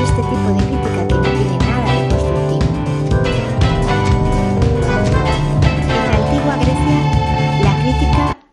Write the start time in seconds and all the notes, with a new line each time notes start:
Already playing: G1 D3 G3 D4 F#4 A4 B4
0.09 muted clean electric guitar stroke, kick, closed hi-hat
0.23 D4 F#4 B4, closed hi-hat
0.34 G2 D4 F#4 D5, open hi-hat
0.47 muted clean electric guitar stroke, closed hi-hat
0.59 D2, muted clean electric guitar stroke, kick, snare, clap
0.73 D4 F#4 B4, closed hi-hat
0.84 G2 D4 F#4 B4, open hi-hat
0.98 muted clean electric guitar stroke, closed hi-hat
1.09 C2 C3 C4 D4 E4 B4, muted clean electric guitar stroke, kick, closed hi-hat
1.23 B3 D4 E4 G4 B4 E5, closed hi-hat
1.34 C3 D4 E4 B4, open hi-hat
1.49 muted clean electric guitar stroke, closed hi-hat
1.60 C2 B3 G4 E5, muted clean electric guitar stroke, kick, snare, clap
1.74 D4 E4 B4, closed hi-hat
1.85 C3 B3 D4 E4 G4 B4 E5, open hi-hat
1.99 muted clean electric guitar stroke, closed hi-hat
2.09 D2 D3 A3 D4 E4 G4 C5, muted clean electric guitar stroke, kick, closed hi-hat
2.24 D4 G4 C5, closed hi-hat
2.35 D3 D4 G4 D5, open hi-hat
2.49 muted clean electric guitar stroke, closed hi-hat
2.61 A1, muted clean electric guitar stroke, kick, snare, clap
2.74 D4 G4 C5, closed hi-hat
2.85 D3 D4 G4 C5, open hi-hat
2.99 muted clean electric guitar stroke, closed hi-hat
3.11 A1 B2 C3 A3 E4 G4 B4 C5, muted clean electric guitar stroke, kick, closed hi-hat
3.24 C4 G4 B4 E5, closed hi-hat
3.36 A2 C4 G4 B4, open hi-hat
3.50 muted clean electric guitar stroke, closed hi-hat
3.61 A1 C4 G4 B4 E5, kick, snare, clap
3.74 muted clean electric guitar stroke, closed hi-hat
3.85 G1 D3 G3 D4 F#4 A4 B4 F#5, muted clean electric guitar stroke, open hi-hat
4.00 D4 F#4 B4, closed hi-hat
4.12 muted clean electric guitar stroke, kick, closed hi-hat
4.25 D4 F#4 B4, closed hi-hat
4.37 G2 D4 F#4 D5, open hi-hat
4.50 muted clean electric guitar stroke, closed hi-hat
4.62 D2, muted clean electric guitar stroke, kick, snare, clap
4.75 D4 F#4 B4, closed hi-hat
4.87 G2 B3 D4 F#4 G4 B4, open hi-hat
5.01 muted clean electric guitar stroke, closed hi-hat
5.11 D2 D3 F#3 C4 D4 E4 F#4 A4 C5, muted clean electric guitar stroke, kick, closed hi-hat
5.25 C4 A4 E5, closed hi-hat
5.37 D3, open hi-hat
5.51 muted clean electric guitar stroke, closed hi-hat
5.62 D2 C4 A4 E5, muted clean electric guitar stroke, kick, snare, clap
5.76 C4 E4 F#4, closed hi-hat
5.88 D3 C4 E4 F#4 A4 C5 E5, open hi-hat
6.01 muted clean electric guitar stroke, closed hi-hat
6.12 D2 D3 A3 C4 D4 E4 F#4 A4 C5 A5, muted clean electric guitar stroke, kick, crash
6.25 A3 C4 F#4, closed hi-hat
6.37 D3 A3 C4 A4, open hi-hat
6.51 muted clean electric guitar stroke, closed hi-hat
6.63 D2, muted clean electric guitar stroke, kick, snare, clap
6.76 D2 A3 C4 F#4, closed hi-hat
6.88 D3 A3 C4 F#4, open hi-hat
7.01 muted clean electric guitar stroke, closed hi-hat
7.12 D2, muted clean electric guitar stroke, kick, closed hi-hat
7.26 A3 C4 F#4, closed hi-hat
7.37 D3 A3 C4 F#4, open hi-hat
7.51 muted clean electric guitar stroke, closed hi-hat
7.61 D3 A3 C4 F#4, kick, snare, clap
7.76 muted clean electric guitar stroke, closed hi-hat
7.87 C#2, muted clean electric guitar stroke, open hi-hat
8.01 A3 C4 F#4, closed hi-hat
8.11 D2 D3 D4 E4 F4 C5, muted clean electric guitar stroke, kick, closed hi-hat
8.20 F#4
8.26 A3 C4 F#4, closed hi-hat